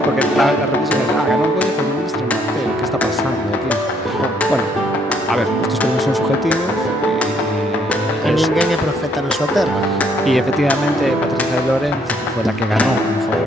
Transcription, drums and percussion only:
0.04 clap
0.22 clap
0.39 clap
0.75 clap
0.91 clap
1.09 clap
1.44 clap
1.61 clap
1.79 clap
2.14 clap
2.31 clap
2.49 clap
2.84 clap
3.01 clap
3.19 clap
3.54 clap
3.71 clap
3.90 clap
4.24 clap
4.41 clap
4.59 clap
4.95 clap
5.12 clap
5.29 clap
5.64 clap
5.81 clap
5.99 clap
6.34 clap
6.52 clap
6.69 clap
7.04 clap
7.22 clap
7.39 clap
7.75 clap
7.92 clap
8.10 clap
8.44 clap
8.61 clap
8.79 clap
9.14 clap
9.31 clap
9.49 clap
9.84 clap
10.01 clap
10.18 clap
10.53 clap
10.70 clap
10.88 clap
11.22 clap
11.40 clap
11.58 clap
11.92 clap
12.10 clap
12.27 clap
12.62 clap
12.80 clap
12.98 clap
13.33 clap

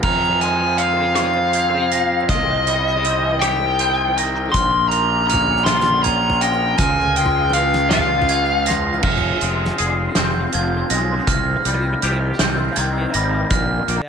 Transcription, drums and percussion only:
0.03 kick, crash
0.41 closed hi-hat
0.78 closed hi-hat
1.16 cross-stick, closed hi-hat
1.53 closed hi-hat
1.91 closed hi-hat
2.29 kick, closed hi-hat
2.67 closed hi-hat
3.04 closed hi-hat
3.42 cross-stick, closed hi-hat
3.79 closed hi-hat
4.18 closed hi-hat
4.54 kick, closed hi-hat
4.91 closed hi-hat
5.29 closed hi-hat
5.66 snare, closed hi-hat
6.04 closed hi-hat
6.41 closed hi-hat
6.78 kick, closed hi-hat
7.16 closed hi-hat
7.53 closed hi-hat
7.91 snare, closed hi-hat
8.29 closed hi-hat
8.66 closed hi-hat
9.03 kick, crash
9.41 closed hi-hat
9.78 closed hi-hat
10.15 snare, closed hi-hat
10.52 closed hi-hat
10.90 closed hi-hat
11.27 kick, closed hi-hat
11.65 closed hi-hat
12.02 closed hi-hat
12.39 snare, closed hi-hat
12.76 closed hi-hat
13.14 closed hi-hat
13.50 kick, closed hi-hat
13.88 closed hi-hat

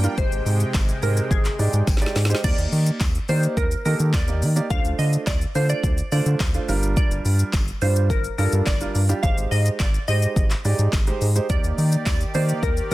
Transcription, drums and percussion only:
0.04 closed hi-hat, shaker
0.18 kick, closed hi-hat, shaker
0.32 closed hi-hat, shaker
0.46 open hi-hat, shaker
0.60 closed hi-hat, shaker
0.74 kick, snare, clap, closed hi-hat, tambourine, shaker
0.89 closed hi-hat, shaker
1.02 open hi-hat, shaker
1.17 closed hi-hat, shaker
1.31 kick, closed hi-hat, shaker
1.45 clap, closed hi-hat, shaker
1.59 open hi-hat, shaker
1.73 closed hi-hat, shaker
1.87 kick, snare, closed hi-hat, tambourine, shaker
1.97 snare
2.01 closed hi-hat, shaker
2.06 snare
2.16 snare, open hi-hat, shaker
2.25 snare
2.30 closed hi-hat, shaker
2.35 snare
2.44 kick, closed hi-hat, crash, shaker
2.58 closed hi-hat, shaker
2.72 open hi-hat, shaker
2.86 closed hi-hat, shaker
3.00 kick, snare, clap, closed hi-hat, tambourine, shaker
3.15 closed hi-hat, shaker
3.29 open hi-hat, shaker
3.43 closed hi-hat, shaker
3.57 kick, closed hi-hat, shaker
3.71 closed hi-hat, shaker
3.85 open hi-hat, shaker
4.00 closed hi-hat, shaker
4.14 kick, snare, clap, closed hi-hat, tambourine, shaker
4.28 closed hi-hat, shaker
4.42 open hi-hat, shaker
4.56 closed hi-hat, shaker
4.70 kick, closed hi-hat, shaker
4.85 closed hi-hat, shaker
4.99 open hi-hat, shaker
5.13 closed hi-hat, shaker
5.27 kick, snare, clap, closed hi-hat, tambourine, shaker
5.41 closed hi-hat, shaker
5.55 open hi-hat, shaker
5.69 closed hi-hat, shaker
5.83 kick, closed hi-hat, shaker
5.98 closed hi-hat, shaker
6.12 open hi-hat, shaker
6.26 closed hi-hat, shaker
6.40 kick, snare, clap, closed hi-hat, tambourine, shaker
6.54 closed hi-hat, shaker
6.69 open hi-hat, shaker
6.83 closed hi-hat, shaker
6.97 kick, closed hi-hat, shaker
7.11 closed hi-hat, shaker
7.25 open hi-hat, shaker
7.39 closed hi-hat, shaker
7.53 kick, snare, clap, closed hi-hat, tambourine, shaker
7.68 closed hi-hat, shaker
7.81 open hi-hat, shaker
7.96 closed hi-hat, shaker
8.10 kick, closed hi-hat, shaker
8.24 closed hi-hat, shaker
8.38 open hi-hat, shaker
8.52 closed hi-hat, shaker
8.66 kick, snare, clap, closed hi-hat, tambourine, shaker
8.81 closed hi-hat, shaker
8.95 open hi-hat, shaker
9.09 closed hi-hat, shaker
9.23 kick, closed hi-hat, shaker
9.38 closed hi-hat, shaker
9.52 open hi-hat, shaker
9.66 closed hi-hat, shaker
9.80 kick, snare, clap, closed hi-hat, tambourine, shaker
9.94 closed hi-hat, shaker
10.08 open hi-hat, shaker
10.22 closed hi-hat, shaker
10.36 kick, closed hi-hat, shaker
10.50 clap, closed hi-hat, shaker
10.65 open hi-hat, shaker
10.79 closed hi-hat, shaker
10.93 kick, snare, clap, closed hi-hat, tambourine, shaker
11.07 closed hi-hat, shaker
11.21 open hi-hat, shaker
11.36 closed hi-hat, shaker
11.50 kick, closed hi-hat, shaker
11.64 closed hi-hat, shaker
11.78 open hi-hat, shaker
11.92 closed hi-hat, shaker
12.06 kick, snare, clap, closed hi-hat, tambourine, shaker
12.21 closed hi-hat, shaker
12.34 open hi-hat, shaker
12.49 closed hi-hat, shaker
12.63 kick, closed hi-hat, shaker
12.77 closed hi-hat, shaker

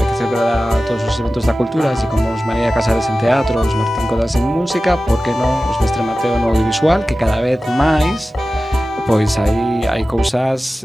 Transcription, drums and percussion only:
0.35 bombo rim, shaker
0.54 bombo low
0.71 bombo low, shaker
1.08 bombo rim, bombo low
1.25 bombo low
1.43 bombo low, shaker
1.79 bombo rim, shaker
1.97 bombo low
2.16 bombo low, shaker
2.52 bombo rim, bombo low
2.70 bombo low
2.88 bombo low, shaker
3.25 bombo rim
3.43 bombo low
3.61 bombo low, shaker
3.98 bombo rim, bombo low, shaker
4.16 bombo low
4.34 bombo low, shaker
4.70 bombo rim, shaker
4.89 bombo low
5.08 bombo low, shaker
5.44 bombo rim, bombo low
5.62 bombo low
5.80 bombo low, shaker
6.17 bombo rim, shaker
6.34 bombo low
6.52 bombo low, shaker
6.89 bombo rim, bombo low
7.08 bombo low
7.26 bombo low, shaker
7.62 bombo rim, shaker
7.80 bombo low
7.98 bombo low, shaker
8.35 bombo rim, bombo low
8.53 bombo low
8.72 bombo low, shaker
9.09 bombo rim, shaker
9.27 bombo low
9.45 bombo low, shaker
9.82 bombo rim, bombo low, shaker
10.01 bombo low
10.18 bombo low

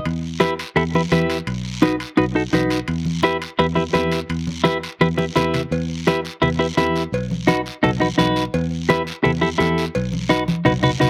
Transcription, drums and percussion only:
0.05 high conga, high timbale, long guiro
0.41 high conga, high timbale, short guiro
0.59 high timbale, short guiro
0.77 high conga, high timbale, long guiro
0.94 high conga
1.12 high conga, high timbale, short guiro
1.30 high timbale, short guiro
1.47 high conga, high timbale, long guiro
1.82 high conga, high timbale, short guiro
2.00 high timbale, short guiro
2.17 high conga, high timbale, long guiro
2.53 high conga, high timbale, low timbale, short guiro
2.70 high timbale, short guiro
2.88 high conga, high timbale, long guiro
3.05 high conga
3.23 high conga, high timbale, short guiro
3.42 high timbale, short guiro
3.59 high conga, high timbale, long guiro
3.77 high conga
3.94 high conga, high timbale, low timbale, short guiro
4.12 high timbale, short guiro
4.30 high conga, high timbale, long guiro
4.47 high conga
4.65 high conga, high timbale, short guiro
4.83 high timbale, short guiro
5.01 high conga, high timbale, long guiro
5.19 high conga
5.36 low conga, high timbale, low timbale, short guiro
5.54 low conga, high timbale, short guiro
5.72 cowbell, high conga, long guiro
6.07 cowbell, high conga, short guiro
6.25 short guiro
6.42 cowbell, high conga, low conga, long guiro
6.77 cowbell, high conga, low timbale, short guiro
6.96 short guiro
7.13 cowbell, high conga, long guiro
7.31 high conga
7.48 cowbell, high conga, short guiro
7.66 short guiro
7.84 cowbell, high conga, low conga, long guiro
8.01 high conga
8.18 cowbell, high conga, low timbale, short guiro
8.36 short guiro
8.54 cowbell, high conga, long guiro
8.89 cowbell, high conga, short guiro
9.07 short guiro
9.25 cowbell, high conga, low conga, long guiro
9.43 high conga
9.60 cowbell, high conga, low timbale, short guiro
9.78 short guiro
9.95 cowbell, high conga, long guiro
10.13 high conga
10.30 cowbell, high conga, short guiro
10.48 high conga, short guiro
10.65 cowbell, low conga, long guiro
10.83 low conga
11.01 cowbell, low conga, short guiro

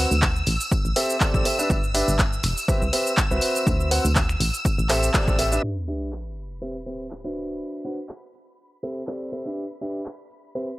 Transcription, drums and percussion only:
0.12 tambourine, shaker
0.22 kick, clap, tambourine, shaker
0.36 shaker
0.47 open hi-hat, tambourine
0.61 tambourine, shaker
0.72 kick, tambourine, shaker
0.85 shaker
0.96 open hi-hat, tambourine
1.10 tambourine, shaker
1.20 kick, clap, tambourine, shaker
1.34 kick, shaker
1.45 open hi-hat, tambourine
1.59 tambourine, shaker
1.70 kick, tambourine, shaker
1.84 shaker
1.95 open hi-hat, tambourine
2.08 tambourine, shaker
2.19 kick, clap, tambourine, shaker
2.33 shaker
2.43 finger snap, open hi-hat, tambourine
2.57 tambourine, shaker
2.68 kick, tambourine, shaker
2.82 shaker
2.93 open hi-hat, tambourine
3.07 tambourine, shaker
3.16 kick, clap, tambourine, shaker
3.31 shaker
3.41 open hi-hat, tambourine
3.55 tambourine, shaker
3.67 kick, tambourine, shaker
3.80 shaker
3.91 open hi-hat, tambourine
4.05 tambourine, shaker
4.16 kick, clap, tambourine, shaker
4.29 finger snap, shaker
4.40 open hi-hat, tambourine
4.54 tambourine, shaker
4.65 kick, tambourine, shaker
4.79 shaker
4.89 clap, open hi-hat, tambourine
5.02 tambourine, shaker
5.14 kick, clap, tambourine, shaker
5.28 kick, shaker
5.39 open hi-hat, tambourine
5.52 tambourine, shaker
6.12 clap
6.37 open hi-hat
6.86 open hi-hat
7.11 clap
7.36 open hi-hat
7.85 open hi-hat
8.09 clap
8.34 open hi-hat
8.83 open hi-hat
9.07 clap
9.32 open hi-hat
9.81 open hi-hat
10.06 clap
10.30 open hi-hat

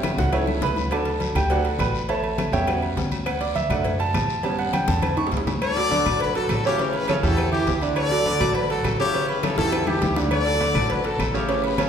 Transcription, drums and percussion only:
0.03 cowbell, high bongo, high conga, low timbale, low agogo, short guiro, claves
0.18 cowbell, high bongo, high conga, short guiro
0.33 cowbell, high conga, low agogo, long guiro, claves
0.47 low bongo, high conga, low agogo
0.62 cowbell, low bongo, high conga, low timbale, short guiro
0.76 low bongo, low agogo, short guiro
0.91 cowbell, high conga, low agogo, long guiro, claves
1.05 cowbell, high conga
1.20 cowbell, high conga, low timbale, low agogo, short guiro
1.35 cowbell, high conga, low conga, low agogo, short guiro, claves
1.50 cowbell, high conga, low agogo, long guiro
1.65 cowbell, high conga, low agogo
1.79 cowbell, high conga, low timbale, low agogo, short guiro, claves
1.95 high conga, short guiro
2.09 cowbell, high conga, low agogo, long guiro
2.23 high conga, low agogo
2.38 cowbell, high conga, low timbale, low agogo, short guiro, claves
2.53 cowbell, high conga, short guiro
2.67 cowbell, high conga, low agogo, long guiro, claves
2.82 high conga, low agogo
2.97 cowbell, high conga, low timbale, short guiro
3.11 high conga, low agogo, short guiro
3.26 cowbell, high conga, low agogo, long guiro, claves
3.41 cowbell, high conga
3.56 cowbell, high conga, low timbale, low agogo, short guiro
3.70 cowbell, high conga, low conga, low agogo, short guiro, claves
3.85 cowbell, high conga, low conga, low agogo, long guiro
4.00 cowbell, high conga, low agogo
4.14 cowbell, high conga, low timbale, low agogo, short guiro, claves
4.30 high conga, short guiro
4.43 cowbell, high conga, low agogo, long guiro
4.58 high conga, low agogo
4.73 cowbell, high conga, low timbale, low agogo, short guiro, claves
4.88 cowbell, high bongo, high conga, short guiro
5.02 cowbell, high bongo, high conga, low agogo, long guiro, claves
5.17 low bongo, high timbale, low agogo
5.27 low timbale
5.32 cowbell, low conga, short guiro
5.37 low timbale
5.47 low bongo, low conga, low timbale, low agogo, short guiro
5.62 cowbell, high conga, low agogo, long guiro, claves
5.77 cowbell, high conga
5.91 cowbell, high conga, low timbale, low agogo, short guiro
6.06 cowbell, high conga, low conga, low agogo, short guiro, claves
6.20 cowbell, high conga, low agogo, long guiro
6.35 cowbell, high conga, low agogo
6.49 cowbell, high conga, low timbale, low agogo, short guiro, claves
6.65 high conga, short guiro
6.78 cowbell, high conga, low agogo, long guiro
6.93 high conga, low agogo
7.08 cowbell, high conga, low timbale, low agogo, short guiro, claves
7.23 cowbell, high conga, short guiro
7.37 cowbell, high conga, low agogo, claves
7.53 high conga, low agogo
7.67 cowbell, high conga, low timbale, short guiro
7.81 low agogo, short guiro
7.96 cowbell, high conga, low agogo, long guiro, claves
8.11 cowbell, high conga
8.26 cowbell, high conga, low timbale, low agogo, short guiro
8.40 cowbell, high conga, low conga, low agogo, short guiro, claves
8.55 cowbell, high conga, low agogo, long guiro
8.70 cowbell, high conga, low agogo
8.84 cowbell, high conga, low timbale, low agogo, short guiro, claves
9.00 high conga, short guiro
9.14 cowbell, high conga, low agogo
9.29 high conga, low agogo
9.43 cowbell, high bongo, high conga, low timbale, low agogo, short guiro, claves
9.58 cowbell, high bongo, high conga, short guiro
9.72 cowbell, high bongo, high conga, low agogo, long guiro, claves
9.87 low bongo, high conga, low agogo
10.02 cowbell, low bongo, high conga, low timbale, short guiro
10.16 low bongo, low agogo, short guiro
10.31 cowbell, high conga, low agogo, long guiro, claves
10.45 cowbell, high conga
10.60 cowbell, high conga, low timbale, low agogo, short guiro
10.75 cowbell, high conga, low conga, low agogo, short guiro, claves
10.90 cowbell, high conga, low agogo, long guiro
11.04 cowbell, high conga, low agogo
11.19 cowbell, high conga, low timbale, low agogo, short guiro, claves
11.34 high conga, short guiro
11.49 cowbell, high conga, low agogo, long guiro
11.64 high conga, low agogo
11.78 cowbell, high conga, low timbale, low agogo, short guiro, claves

